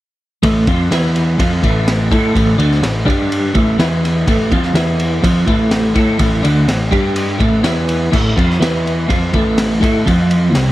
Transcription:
0.43 A1 A2 E3 A3, kick, ride
0.67 F2 F3 C4 F4, kick, ride
0.91 E2 E3 B3 E4, snare, ride
1.16 ride
1.38 F2 F3 C4 F4, kick, ride
1.63 A1 A2 E3 A3, kick, ride
1.88 snare, ride
2.11 A2 A3 E4 A4, kick, ride
2.35 A1 A2 E3 A3, kick, ride
2.57 D2 D3 A3 D4, ride
2.72 snare
2.82 A1 A2 E3, snare, ride
3.05 G2 G3 D4 G4, kick
3.10 ride
3.32 ride
3.54 A1 A2 E3 A3, kick, ride
3.79 E2 E3 B3 E4, snare, ride
4.05 snare, ride
4.27 A1 A2 E3 A3, kick, ride
4.52 F2 F3 C4 F4, kick, ride
4.63 snare
4.73 E2 E3 B3 E4, snare, ride
5.00 ride
5.22 F2 F3 C4 F4, kick, ride
5.46 A1 A2 E3 A3, kick, ride
5.71 snare, ride
5.94 A2 A3 E4 A4, kick, snare, ride
6.18 A1 A2 E3 A3, kick, ride
6.43 D2 D3 A3 D4, ride
6.68 A1 A2 E3, snare, ride
6.91 G2 G3 D4 G4, kick, ride
7.16 ride
7.39 A1 A2 E3 A3, kick, ride
7.62 E2 E3 B3 E4, snare, ride
7.89 ride
8.11 A1 A2 E3 A3, kick, crash
8.37 F2 F3 C4 F4, kick, ride
8.51 snare
8.60 E2 E3 B3 E4, snare, ride
8.87 ride
9.08 F2 F3 C4 F4, kick, ride
9.33 A1 A2 E3 A3, kick, ride
9.58 snare, ride
9.81 A2 A3 E4 A4, kick, snare, ride
10.06 F2 F3 C4 F4, kick, ride
10.31 ride
10.54 C2 C3 G3 C4, snare, ride

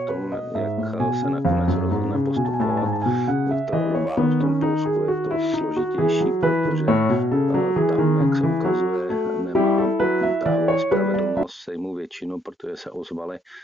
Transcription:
Already playing: B2
0.08 B4
0.32 D#5
0.55 G#2 E5
0.78 A2
1.00 B2 G#5
1.22 C#3
1.45 F2 F5
1.68 F#2
1.91 G#2
2.14 C#3
2.36 B2 G#5
2.45 A5
2.53 G#5
2.60 A2 A5
2.69 G#5
2.77 A5
2.82 G#2
2.86 G#5
2.93 A5
3.02 G#5
3.06 B2
3.27 C#3 F#5
3.51 E5
3.73 E3 D#5
3.95 C#5
4.17 D#3 B3
4.40 C#4
4.62 D#4
4.85 G#4
5.08 F#4
5.31 E4
5.53 D#4
5.76 F#4
5.98 E3 G#4
6.21 F#3
6.42 E3 B4
6.65 D#3
6.88 A2 C#5
7.09 B2
7.32 C#3 A4
7.54 F#3
7.76 E3 G#4
7.98 D#3
8.20 C#3
8.43 E3
8.65 F#3 F#4
9.10 A3
9.55 G3 E4 G4
9.78 A4
10.00 F#3 B4
10.23 E5
10.46 E3 D5
10.68 C#5
10.91 G3 B4
11.14 D5
11.37 F#3 D4 E5

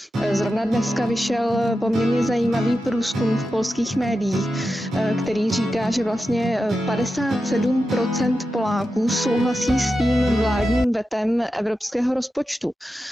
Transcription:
0.14 C#3 G#3 B3 E4 G#4
0.43 C#3 G#3
0.72 C#3 G#3 B3 E4 G#4
1.03 C#3 G#3
1.48 C#3 G#3
1.61 C#3 G#3
1.93 C#3 G#3 B3 E4 G#4
2.22 C#3 G#3
2.39 C#3 G#3
2.52 C#3 G#3 B3 E4 G#4
2.69 C#3 G#3
2.83 C#3 G#3
3.14 C#3 G#3 B3 E4 G#4
3.43 C#3 G#3
3.89 C#3 G#3
4.02 C#3 G#3
4.32 C#3 G#3 B3 E4 G#4
4.62 C#3 F#3
4.79 C#3 F#3
4.91 C#3 F#3 C#4 E4 A4
5.22 C#3 F#3
5.49 C#3 F#3 C#4 E4 A4
5.66 C#3 F#3
5.80 C#3 F#3
6.26 C#3 F#3
6.40 C#3 F#3
6.69 C#3 F#3 C#4 E4 A4
7.00 C#3 F#3
7.16 C#3 F#3
7.29 E3 G#3 B3 D#4 G#4
7.59 E3 G#3
7.89 E3 G#3 B3 D#4 G#4
8.18 E3 G#3
8.65 E3 G#3
8.79 E3 G#3
9.07 E3 G#3 B3 D#4 G#4 B4
9.37 E3 G#3
9.53 E3 G#3
9.67 C#2 C#3 G#3 B3 E4 G#4 F#5
9.82 C#3 G#3
10.00 E5
10.12 C#3 G#3
10.26 C#3 G#3 B3 E4 G#4
10.55 B1 C#3 G#3
10.60 E5
10.71 C#3 G#3

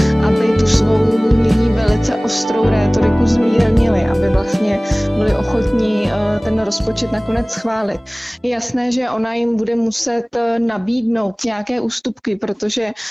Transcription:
Already playing: D3 F#3 A3 F#4 A4
0.00 D2 C4 D4 F#4 D5 A5
0.06 A4
0.36 closed hi-hat
0.56 F#1
0.73 G1 G3 B3 D4 F#4 A#4 B4 F#5, kick, closed hi-hat
0.82 B4
0.94 snare
1.11 closed hi-hat
1.31 F#1, kick
1.49 B1, snare, closed hi-hat
1.88 A1, kick, closed hi-hat
2.44 A4
2.62 G1 G3 B3 D4 F#4 G4 B4
2.82 F#3 D4
3.00 E1 G3 B3 D4 E4 G4 B4 E5
3.42 A4
3.58 F#1, snare
3.76 E1 D3 G3 B3 D4 E4 G4 B4 G5, kick, closed hi-hat
4.14 closed hi-hat
4.34 kick
4.52 D5, snare, closed hi-hat
4.72 muted fingered electric bass stroke
4.90 G1 G3 D4 E4 B4, kick, closed hi-hat
5.28 B1 B4, kick, closed hi-hat
5.46 G3 D4 E4 D5
5.66 A1 B4 B5, kick, closed hi-hat
6.04 G1 D5, snare, closed hi-hat
6.42 E1 D5, closed hi-hat
6.56 D#5
6.62 E5
6.79 A1 C3 G3 A3 C4 E4 A4 C5 C6, kick, closed hi-hat
7.18 closed hi-hat
7.37 kick
7.56 snare, closed hi-hat
7.75 muted fingered electric bass stroke
7.93 C2 G3 C4 E4 C5, kick, closed hi-hat
8.31 E2 A4 A5, closed hi-hat
8.50 G3 C4 E4 A4
8.69 D2, kick, closed hi-hat
9.07 snare, closed hi-hat
9.45 closed hi-hat
9.64 kick

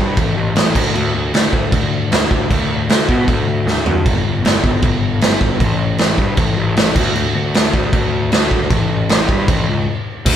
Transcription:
Already playing: G2
0.17 A1, kick, crash
0.37 A1
0.56 A1, snare, crash
0.75 D2, kick, crash
0.94 D2, crash
1.15 D2
1.34 D2, snare, crash
1.53 D2, kick
1.72 D2, kick, crash
2.12 D2, snare, crash
2.31 kick
2.51 D2, kick, crash
2.89 D2, snare, crash
3.09 B2, kick
3.28 D2, kick, crash
3.47 D2
3.66 D2, snare
3.86 D2, floor tom
4.06 G1, kick, crash
4.25 G1
4.44 G1, snare, crash
4.64 G1, kick
4.82 G1, kick, crash
5.21 G1, snare, crash
5.41 kick
5.60 A1, kick, crash
5.98 A1, snare, crash
6.18 G2, kick
6.37 A1, kick, crash
6.57 A1
6.76 A1, snare, crash
6.95 D2, kick, crash
7.16 D2, crash
7.35 D2
7.54 D2, snare, crash
7.74 D2, kick
7.93 D2, kick, crash
8.32 D2, snare, crash
8.51 kick
8.70 A1, kick, crash
9.09 A1, snare, crash
9.29 G2, kick
9.48 A1, kick, crash
9.68 C#2
10.25 D2, kick, crash

